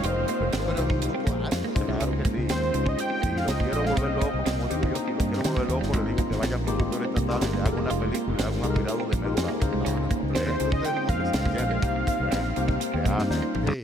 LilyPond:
<<
  \new Staff \with { instrumentName = "Analog synth lead" } { \time 4/4 \key c \phrygian \tempo 4 = 122 c''4. r2 r8 | r4 c''8. ees''16 g''8. f''16 ees''8 ees''16 f''16 | ees''4. r2 r8 | r1 |
r1 | r4 c''8. ees''16 g''8 f''4.~ | f''2. r4 | }
  \new Staff \with { instrumentName = "Tine electric piano" } { \time 4/4 \key c \phrygian << { r2 <g' bes'>8 <aes' c''>8 <c'' ees''>4 | r1 | r2 <g'' bes''>8 <c'' ees''>4 r8 | r1 |
r2. aes''8 f''8 | r1 | r1 | } \\ { <aes ees' f' g' bes'>4~ <aes ees' f' g' bes'>16 r16 <g aes ees' f' g' c''>4 r4 <aes des' ees' f' c''>8~ | <aes des' ees' f' c''>4~ <aes des' ees' f' c''>16 r16 <aes des' ees' f' c''>4 r16 <aes des' ees' f' c''>4 r16 | <bes c' ees' g' c''>4~ <bes c' ees' g' c''>16 r16 <bes c' d' ees' g' c''>4 r8 <g des' ees' f' c''>8. r16 | <aes c' ees' f' bes'>4~ <aes c' ees' f' bes'>16 r16 <aes bes c' ees' f' g'>4 r16 <aes c' ees' f' bes'>8. <aes ees' f' g' a' bes'>8~ |
<aes ees' f' g' a' bes'>4~ <aes ees' f' g' a' bes'>16 r16 <aes ees' f' g' a' bes'>4 r16 <aes ees' f' g' bes'>8. <aes des' ees' fes' f' c''>8~ | <aes des' ees' fes' f' c''>4~ <aes des' ees' fes' f' c''>16 r16 <aes des' ees' f' c''>4 r16 <aes des' ees' f' c''>4 r16 | <bes c' ees' g' c''>4~ <bes c' ees' g' c''>16 r16 <bes c' ees' g' c''>4 r16 <bes c' ees' g' c''>16 <g des' ees' f' c''>8. r16 | } >> }
  \new Staff \with { instrumentName = "Clean electric guitar" } { \time 4/4 \key c \phrygian f'16 r16 bes16 r16 c'16 r8 ees'16 r16 c'16 bes16 r8 bes16 r16 aes16 | des'16 r16 bes16 r16 c'16 r8 des'16 r16 c'16 bes16 r8 bes16 r16 aes16 | c'16 r16 bes16 r16 c'16 r8 ees'16 r16 c'16 bes16 r8 bes16 r16 g16 | aes16 r16 bes16 r16 c'16 r8 ees'16 r16 c'16 bes16 r8 bes16 r16 aes16 |
f'16 r16 bes16 r16 c'16 r8 ees'16 r16 c'16 bes16 r8 bes16 r16 aes16 | des'16 r16 bes16 r16 c'16 r8 des'16 r16 c'16 bes16 r8 bes16 r16 aes16 | c'16 r16 bes16 r16 c'16 r8 ees'16 r16 c'16 bes16 r8 bes16 r16 g16 | }
  \new Staff \with { instrumentName = "Fingered electric bass" } { \clef bass \time 4/4 \key c \phrygian f,,8 r16 f,,16 aes,,8 c,8. r16 bes,,8 f,16 r16 des,16 c,16 | des,8 r16 des,16 ees,8 des,8 r8 f,8 des,8 bes,,8 | c,8 r16 c,16 c,8 ees,8 r8 g,8 ees16 r16 ees,16 g,,16 | aes,,8 r16 aes,,16 bes,,8 aes,,8 r8 c,8 g,,8 f,,8 |
f,,8 r16 f,,16 aes,,8 c,8 r8 bes,,8 f,16 r16 des,16 c,16 | des,8 r16 des,16 ees,8 des,8 r8 f,8 des,8 bes,,8 | c,8 r16 c,16 bes,,8 c,8 r16 ees,16 c,16 g,16 ees,16 r16 bes,,16 c,16 | }
  \new DrumStaff \with { instrumentName = "Drums" } \drummode { \time 4/4 hh8 hh8 <hh sn>8 hh16 bd16 hh8 <hh bd>8 <hh sn>8 <hh bd>8 | hh8 <hh bd>8 <hh sn>8 hh16 bd16 hh8 <hh bd>16 sn16 <hh sn>16 bd16 hh16 sn16 | <hh bd>8 <hh bd>8 <hh sn>16 sn16 hh16 bd16 hh8 <hh bd>16 sn16 <hh sn>16 bd16 hh16 sn16 | <hh bd>8 <hh bd>16 sn16 <hh sn>8 hh16 bd16 hh8 <hh bd>16 sn16 <hh sn>8 <hh bd>8 |
hh8 hh8 <hh sn>16 sn16 hh16 bd16 hh8 <hh bd>8 <hh sn>8 <hh bd>8 | hh8 <hh bd>8 <hh sn>8 hh16 bd16 hh8 <hh bd>8 <hh sn>16 bd16 hh8 | <hh bd>8 <hh bd>8 <hh sn>8 hh16 bd16 hh8 <hh bd>16 sn16 sn8 toml16 tomfh16 | }
>>